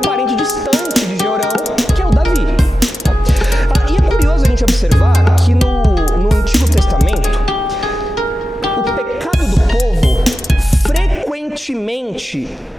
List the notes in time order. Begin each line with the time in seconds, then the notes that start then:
Already playing: A#4
0.03 G4, closed hi-hat
0.38 G#4
0.50 closed hi-hat
0.73 A#4, snare, closed hi-hat, open hi-hat
0.79 closed hi-hat
0.85 closed hi-hat
0.91 closed hi-hat
0.96 snare, closed hi-hat
1.19 G4, closed hi-hat
1.43 A#4, closed hi-hat
1.50 closed hi-hat
1.55 cross-stick, closed hi-hat
1.66 closed hi-hat
1.78 snare
1.89 F1 G#4, kick, closed hi-hat
2.12 F1, kick
2.25 A#4
2.36 D#1, closed hi-hat
2.59 F1 C5, kick, open hi-hat
2.82 snare, closed hi-hat
2.88 closed hi-hat
2.94 closed hi-hat
3.00 closed hi-hat
3.05 F1 G#4, kick, closed hi-hat
3.29 F1, kick, closed hi-hat
3.36 closed hi-hat
3.41 cross-stick, closed hi-hat
3.52 A#4, closed hi-hat
3.75 F1 G#4, kick, closed hi-hat
3.98 F1, kick
4.11 A#4
4.22 F1, closed hi-hat
4.45 F1 C5, kick, closed hi-hat
4.68 snare, closed hi-hat
4.91 F2 G#4, kick, closed hi-hat
5.15 C5, closed hi-hat
5.27 cross-stick
5.38 closed hi-hat
5.61 D#1 G4, kick, closed hi-hat
5.85 D#1, kick
5.97 G#4
6.08 closed hi-hat
6.31 D#1 A#4, kick, open hi-hat
6.54 D#2, snare, closed hi-hat
6.60 closed hi-hat
6.67 closed hi-hat
6.72 closed hi-hat
6.78 D#1 G4, kick, closed hi-hat
7.01 D#1, kick, closed hi-hat
7.09 closed hi-hat
7.13 cross-stick, closed hi-hat
7.24 G#4, closed hi-hat
7.48 G4
7.83 G#4
8.17 A#4
8.64 G4
8.87 A#4
9.33 F1 G#5, kick, closed hi-hat, crash
9.57 F1, kick
9.69 A#5
9.80 D#1, closed hi-hat
10.03 F1 C6, kick, open hi-hat
10.26 snare, closed hi-hat
10.33 closed hi-hat
10.39 closed hi-hat
10.44 closed hi-hat
10.50 F1 G#5, kick, closed hi-hat
10.73 F1, kick, closed hi-hat
10.81 closed hi-hat
10.85 cross-stick, closed hi-hat
10.96 A#5, closed hi-hat